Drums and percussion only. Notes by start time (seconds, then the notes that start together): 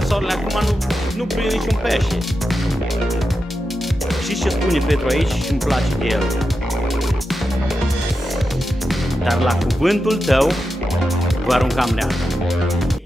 0.01 closed hi-hat
0.10 kick, closed hi-hat
0.30 closed hi-hat, shaker
0.50 closed hi-hat
0.61 closed hi-hat
0.64 closed hi-hat
0.67 kick, closed hi-hat
0.81 shaker
0.90 snare, closed hi-hat
1.10 closed hi-hat
1.30 closed hi-hat
1.51 closed hi-hat, shaker
1.61 closed hi-hat
1.70 kick, closed hi-hat
1.90 closed hi-hat, shaker
2.01 kick
2.10 closed hi-hat
2.21 closed hi-hat
2.24 closed hi-hat
2.27 kick, closed hi-hat
2.41 shaker
2.50 snare, closed hi-hat
2.70 closed hi-hat
2.90 closed hi-hat
3.10 closed hi-hat, shaker
3.21 closed hi-hat
3.30 kick, closed hi-hat
3.50 closed hi-hat
3.70 closed hi-hat
3.81 closed hi-hat
3.84 closed hi-hat
3.87 kick, closed hi-hat
4.01 shaker
4.10 snare, closed hi-hat
4.30 closed hi-hat
4.50 closed hi-hat
4.70 closed hi-hat, shaker
4.81 closed hi-hat
4.90 kick, closed hi-hat
5.10 closed hi-hat, shaker
5.21 kick
5.30 closed hi-hat
5.41 closed hi-hat
5.44 closed hi-hat
5.47 kick, closed hi-hat
5.61 shaker
5.70 snare, closed hi-hat
5.90 closed hi-hat
6.10 closed hi-hat
6.30 closed hi-hat, shaker
6.41 closed hi-hat
6.50 kick, closed hi-hat
6.70 closed hi-hat, shaker
6.90 closed hi-hat
7.01 closed hi-hat
7.04 closed hi-hat
7.07 kick, closed hi-hat
7.21 shaker
7.30 snare, closed hi-hat
7.50 closed hi-hat
7.70 closed hi-hat
7.90 kick, closed hi-hat, shaker
8.01 closed hi-hat
8.10 kick, closed hi-hat, crash
8.30 closed hi-hat, shaker
8.41 kick
8.50 closed hi-hat
8.61 closed hi-hat
8.64 closed hi-hat
8.67 kick, closed hi-hat
8.81 shaker
8.90 snare, closed hi-hat
9.10 closed hi-hat
9.30 closed hi-hat
9.50 closed hi-hat, shaker
9.61 closed hi-hat
9.70 kick, closed hi-hat
9.91 closed hi-hat
10.10 closed hi-hat
10.21 closed hi-hat
10.24 closed hi-hat
10.27 kick, closed hi-hat
10.41 shaker
10.50 snare, closed hi-hat
10.70 closed hi-hat
10.90 closed hi-hat
11.10 closed hi-hat, shaker
11.21 closed hi-hat
11.30 kick, closed hi-hat
11.50 closed hi-hat, shaker
11.61 kick
11.70 closed hi-hat
11.81 closed hi-hat
11.84 closed hi-hat
11.87 kick, closed hi-hat
12.01 shaker
12.10 snare, closed hi-hat
12.30 closed hi-hat
12.50 closed hi-hat
12.70 closed hi-hat, shaker
12.81 closed hi-hat
12.90 kick, closed hi-hat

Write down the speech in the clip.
soarele, acum nu, nu prind niciun pește. Știți ce spune Petru aici și îmi place de el? Dar la cuvântul tău voi arunca mreaja.